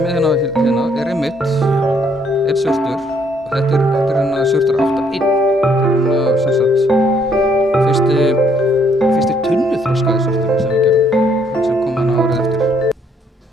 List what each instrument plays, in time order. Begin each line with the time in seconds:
Already playing: grand piano C5
0.14 vibraphone A#4
0.56 marimba A#3, grand piano C5, vibraphone A#5
0.98 vibraphone E5
1.40 marimba C#3, grand piano A4
1.62 grand piano G4
1.82 grand piano C#5, vibraphone E5
2.03 grand piano E5
2.25 vibraphone G4
2.67 marimba C#4, grand piano E5, vibraphone A5
3.09 vibraphone E5
3.52 marimba C#3, grand piano A4
3.73 grand piano G4
3.94 grand piano C#5, vibraphone E5
4.15 grand piano E5
4.36 vibraphone G4
4.79 marimba C#4, grand piano E5, vibraphone A5
5.21 grand piano G4, vibraphone D5
5.63 marimba C3, grand piano G4
5.84 grand piano F4
6.05 grand piano A4, vibraphone D5
6.26 grand piano C5
6.48 vibraphone G4
6.89 marimba A3, grand piano C5, vibraphone G5
7.32 grand piano G4, vibraphone D5
7.74 marimba C3, grand piano G4
7.95 grand piano F4
8.16 grand piano A4, vibraphone D5
8.38 grand piano C5
8.59 vibraphone G4
9.01 marimba A3, grand piano C5, vibraphone G5
9.43 grand piano F4, vibraphone E5
9.86 marimba C3, grand piano F4
10.07 grand piano E4
10.28 grand piano A4, vibraphone E5
10.49 grand piano C5
10.70 vibraphone A4
11.12 marimba A3, grand piano C5, vibraphone A5
11.55 grand piano F4, vibraphone E5
11.97 marimba C3, grand piano F4
12.18 grand piano E4
12.39 grand piano A4, vibraphone E5
12.60 grand piano C5
12.81 vibraphone A4